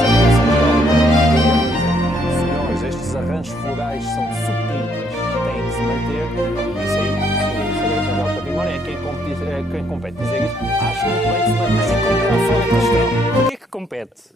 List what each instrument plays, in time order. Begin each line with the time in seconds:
0.04 double bass section A#1, cello section A#2, viola section A#3 D4, violin section G4 D5 G5
0.25 violin section F5
0.46 double bass section D2, cello section D2, violin section F4 D5
0.67 violin section F4
0.86 double bass section D#2, cello section D#2, viola section C4, violin section G4 D#5
1.09 violin section F5
1.31 viola section A3 C4, violin section G4 C5 G5
1.53 viola section G3
1.73 double bass section F1, cello section F2, viola section F3 D4, violin section F4 C5 A#5
2.17 cello section C2, violin section A5
2.61 cello section D#2
2.72 cello section F2
3.04 cello section G2
3.14 cello section F2
3.46 double bass section A#1, cello section A#2, violin section D4 D5
3.67 violin section F4 F5
3.89 violin section G4 G5
4.30 double bass section A1, cello section A2, violin section F4 F5, viola section D5
4.72 viola section C5
4.91 violin section D#4 D#5
5.13 double bass section A#1, cello section A#2, violin section D4 D5, viola section A#4
5.33 violin section C4 C5
5.53 violin section A#3 A#4, viola section G4
5.96 viola section F4
6.37 violin section C4 C5
6.57 violin section D4 D5
6.77 double bass section G1, cello section G2, violin section D#4 D#5, viola section G4
7.20 viola section D#4, violin section G4 G5
7.41 violin section D#4 D#5
7.62 violin section F4 F5
8.25 violin section D#4 D#5
8.47 double bass section F1, cello section F2, violin section D#4 D#5, viola section F4
8.89 violin section D4 D5
10.18 double bass section A#1, cello section A#2, violin section D4 D5
10.40 double bass section A#1, cello section A#2
10.60 double bass section A#1, cello section A#2, violin section G4 G5
10.82 double bass section A#1, cello section A#2
11.02 double bass section A1, cello section A2, violin section F4 F5, viola section A4
11.24 double bass section A1, cello section A2
11.45 double bass section A1, cello section A2, viola section F4
11.66 double bass section A1, cello section A2, violin section D#4 D#5
11.87 double bass section A#1, cello section A#2, violin section D4 D5, viola section G4
12.08 double bass section A#1, cello section A#2
12.28 double bass section A#1, cello section A#2, violin section A#3 A#4
12.50 double bass section A#1, cello section A#2
12.71 double bass section A#1, cello section A#2, viola section F4
12.92 double bass section A#1, cello section A#2
13.12 double bass section A#1, cello section A#2, viola section D4
13.31 double bass section A#1, cello section A#2, violin section C4 C5